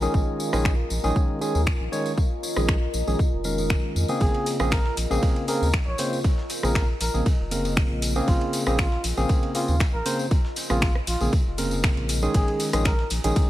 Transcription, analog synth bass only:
0.14 0.23 A#1 loud
0.53 0.84 A#1 medium
0.90 0.99 A#1 loud
1.04 1.12 A#1 loud
1.55 1.70 D#2 medium
1.80 1.88 A#1 loud
2.56 2.87 A#1 medium
2.94 3.02 A#1 loud
3.07 3.15 A#1 loud
3.33 3.76 F1 medium
3.95 4.04 F2 medium
4.21 4.30 A#1 loud
4.60 4.90 A#1 medium
4.97 5.06 A#1 loud
5.11 5.18 A#1 loud
5.62 5.77 D#2 medium
5.87 5.95 A#1 loud
6.63 6.94 A#1 medium
7.01 7.09 A#1 loud
7.14 7.22 A#1 loud
7.39 7.83 F1 medium
7.90 8.21 A#1 loud
8.28 8.36 A#1 loud
8.67 8.97 A#1 medium
9.04 9.13 A#1 loud
9.17 9.25 A#1 loud
9.68 9.84 D#2 medium
9.94 10.01 A#1 loud
10.70 11.00 A#1 medium
11.07 11.16 A#1 loud
11.21 11.28 A#1 loud
11.46 11.89 F1 medium
11.97 12.28 A#1 medium
12.34 12.43 A#1 loud
12.73 13.04 A#1 medium
13.11 13.19 A#1 medium
13.24 13.32 A#1 loud

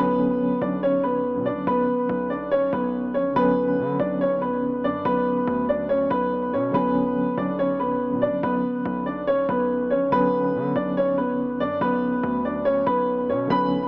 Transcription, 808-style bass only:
0.00 0.39 B1 loud
0.62 1.37 B1 loud
1.35 1.53 B2 loud
1.51 1.66 B1 loud
1.67 1.87 B1 loud
2.09 2.70 B1 loud
2.73 3.16 B1 loud
3.15 3.27 A#1 loud
3.26 3.36 B1 loud
3.36 3.80 B1 loud
3.78 3.98 D3 loud
4.00 4.86 B1 loud
4.84 5.04 F#2 loud
5.05 5.46 B1 loud
5.47 6.08 D2 loud
6.11 6.55 B1 loud
6.53 6.73 B2 loud
6.74 7.15 B1 loud
7.38 8.13 B1 loud
8.12 8.29 B2 loud
8.27 8.42 B1 loud
8.43 8.63 B1 loud
8.85 9.46 B1 loud
9.49 9.93 B1 loud
9.91 10.03 A#1 loud
10.02 10.12 B1 loud
10.12 10.56 B1 loud
10.54 10.75 D3 loud
10.76 11.62 B1 loud
11.60 11.80 F#2 loud
11.81 12.22 B1 loud
12.23 12.84 D2 loud
12.87 13.31 B1 loud
13.29 13.49 B2 loud
13.50 13.88 B1 loud

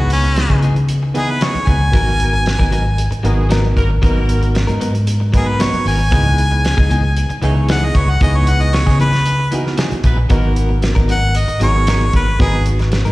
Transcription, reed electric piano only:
0.00 0.69 B3 medium
0.00 0.69 D#4 medium
0.00 0.69 E4 medium
0.00 0.69 G#4 medium
1.14 1.78 B3 medium
1.14 1.79 D#4 medium
1.14 1.79 E4 medium
1.14 1.79 G#4 medium
1.92 2.77 B3 medium
1.92 2.78 D#4 medium
1.92 2.78 F#4 medium
1.92 2.78 A#4 medium
3.24 3.88 B3 medium
3.24 3.88 D#4 medium
3.24 3.88 F#4 medium
3.24 3.88 A#4 medium
4.03 4.87 B3 medium
4.03 4.88 D#4 medium
4.03 4.88 F#4 medium
4.03 4.88 A#4 medium
5.34 5.97 B3 medium
5.34 5.98 D#4 medium
5.34 5.98 F#4 medium
5.34 5.98 B4 medium
6.11 6.96 B3 medium
6.11 6.96 D#4 medium
6.11 6.97 E4 medium
6.11 6.97 G#4 medium
7.43 8.06 B3 medium
7.43 8.07 D#4 medium
7.43 8.07 E4 medium
7.43 8.07 G#4 loud
8.21 9.06 B3 medium
8.21 9.06 D#4 medium
8.21 9.06 E4 medium
8.21 9.06 G#4 medium
9.52 10.16 B3 medium
9.52 10.16 D#4 medium
9.52 10.16 E4 medium
9.52 10.16 F#4 medium
10.30 11.15 B3 medium
10.30 11.15 D#4 medium
10.30 11.15 F#4 medium
10.30 11.15 A#4 medium
11.61 12.25 B3 medium
11.61 12.25 D#4 medium
11.61 12.25 F#4 medium
11.61 12.25 G#4 medium
12.39 13.11 B3 medium
12.39 13.11 D#4 medium
12.39 13.11 F#4 medium
12.39 13.11 B4 medium

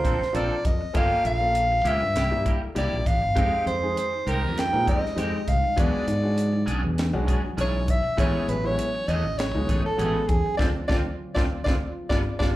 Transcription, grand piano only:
0.00 0.12 C4 medium
0.00 0.12 D4 medium
0.00 0.13 F4 medium
0.00 0.12 A#4 medium
0.19 0.27 F4 soft
0.19 0.27 C5 soft
0.33 0.57 C4 medium
0.33 0.57 D4 medium
0.33 0.57 F4 medium
0.33 0.58 A#4 medium
0.64 0.72 F4 soft
0.64 0.72 A#4 soft
0.93 1.29 A#3 medium
0.93 1.29 C#4 medium
0.93 1.29 F4 medium
0.93 1.29 A4 medium
1.40 1.63 A#3 medium
1.40 1.63 C#4 medium
1.40 1.63 F4 medium
1.40 1.63 A4 medium
1.70 1.78 F4 soft
1.70 1.77 A#4 soft
2.31 2.54 A#3 medium
2.31 2.54 D4 medium
2.31 2.54 E4 medium
2.31 2.54 G4 medium
2.62 2.68 E4 soft
2.62 2.69 A4 soft
2.75 2.99 A#3 medium
2.75 2.99 D4 medium
2.75 2.99 E4 medium
2.75 2.99 G4 medium
3.35 3.71 G#3 medium
3.35 3.71 C4 medium
3.35 3.71 D#4 medium
3.35 3.71 G4 medium
3.83 4.05 G#3 medium
3.83 4.05 C4 medium
3.83 4.05 D#4 medium
3.83 4.05 G#4 medium
4.13 4.19 D#4 soft
4.13 4.20 G4 soft
4.73 4.95 G#3 medium
4.73 4.95 C4 medium
4.73 4.95 D#4 medium
4.73 4.95 A#4 medium
5.03 5.10 D#4 soft
5.03 5.10 G#4 soft
5.16 5.40 G#3 medium
5.16 5.40 C4 medium
5.16 5.40 D#4 medium
5.16 5.40 G4 medium
5.46 5.55 D#4 soft
5.46 5.55 G4 soft
5.76 6.12 G#3 medium
5.76 6.11 B3 medium
5.76 6.12 D4 medium
5.76 6.12 F#4 medium
6.22 6.45 G#3 medium
6.22 6.45 C#4 medium
6.22 6.46 D4 medium
6.22 6.46 F#4 medium
6.53 6.60 D4 soft
6.53 6.60 E4 soft
7.13 7.36 G#3 loud
7.13 7.36 C#4 loud
7.13 7.36 D4 loud
7.13 7.36 F#4 loud
7.43 7.50 D4 soft
7.43 7.51 F#4 soft
7.58 7.81 G#3 medium
7.58 7.82 C#4 medium
7.58 7.82 D4 medium
7.58 7.82 E4 medium
7.87 7.96 D4 soft
7.87 7.96 F#4 soft
8.17 8.52 G#3 medium
8.17 8.53 B3 medium
8.17 8.53 C#4 medium
8.17 8.53 E4 loud
8.64 8.87 G#3 medium
8.64 8.87 B3 medium
8.64 8.87 C#4 medium
8.64 8.87 E4 medium
8.94 9.01 C#4 soft
8.94 9.01 E4 soft
9.54 9.77 G#3 medium
9.54 9.77 B3 medium
9.54 9.77 C#4 medium
9.54 9.77 D#4 loud
9.84 9.91 C#4 soft
9.84 9.92 E4 soft
9.97 10.21 G#3 medium
9.97 10.22 B3 medium
9.97 10.22 C#4 medium
9.97 10.22 F#4 medium
10.28 10.36 C#4 soft
10.28 10.37 D#4 soft
10.58 10.69 C4 medium
10.58 10.69 D4 medium
10.58 10.69 F4 medium
10.89 10.99 C4 medium
10.89 10.99 D4 medium
10.89 10.99 F4 loud
11.35 11.44 C4 medium
11.35 11.44 D4 medium
11.35 11.44 F4 loud
11.65 11.74 C4 medium
11.65 11.74 D4 medium
11.65 11.74 F4 medium
12.09 12.20 D4 medium
12.09 12.20 F4 medium
12.09 12.20 G4 medium
12.40 12.50 D4 medium
12.40 12.50 F4 medium
12.40 12.50 G4 medium

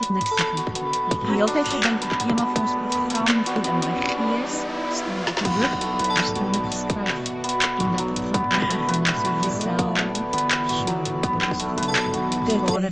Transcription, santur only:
0.00 0.75 B3 medium
0.00 1.47 D4 medium
0.00 0.57 F#4 medium
0.00 2.01 B4 medium
0.57 3.46 F#4 medium
0.75 2.19 B3 medium
1.29 2.61 F#3 medium
1.47 5.20 D4 loud
2.02 2.37 B4 medium
2.20 2.55 B3 medium
2.38 5.11 B4 medium
2.56 3.64 B3 loud
3.46 6.35 F#4 medium
3.64 5.45 B3 medium
5.45 5.63 B3 loud
5.63 7.43 B3 medium
5.81 8.70 A3 medium
5.99 8.73 B4 loud
6.35 7.80 F#4 medium
7.44 8.34 B3 medium
7.80 9.24 F#4 medium
7.98 8.39 F#3 medium
8.34 8.52 B3 loud
8.52 10.33 B3 medium
8.70 11.59 A3 medium
8.88 11.62 B4 loud
9.25 10.69 F#4 medium
10.33 11.23 B3 medium
10.69 12.13 F#4 medium
10.87 11.28 F#3 medium
11.23 11.41 B3 loud
11.41 12.77 B3 medium
11.59 12.77 A3 medium
11.77 12.77 B4 loud
12.13 12.77 F#4 medium

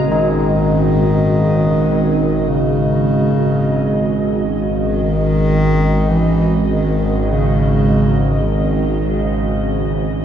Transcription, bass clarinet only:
0.08 2.50 D#3 loud
2.48 4.62 C#3 medium
4.88 6.11 D#3 loud
6.10 6.66 E3 loud
6.66 6.73 E3 medium
6.71 7.24 D#3 loud
7.24 7.32 D#3 medium
7.31 8.43 C#3 medium
8.42 8.49 E3 medium
8.47 9.37 D#3 medium

